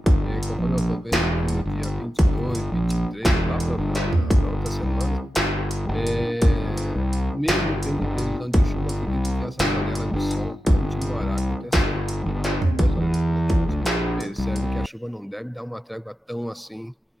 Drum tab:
HH |x-x-x-x-x-x-|x-x-x-x-x-x-|x-x-x-x-x-x-|x-x-x-x-x-x-|
SD |------o-----|------o---o-|------o-----|------o-----|
FT |------------|-----------o|------------|------------|
BD |o-----------|o-----o-----|o-----------|o-----------|

HH |x-x-x-x-x-x-|x-x-x-x-x-x-|x-x-x-x-x-x-|
SD |------o-----|------o---o-|------o-----|
FT |------------|-----------o|------------|
BD |o-----------|o-----o-----|o---o-------|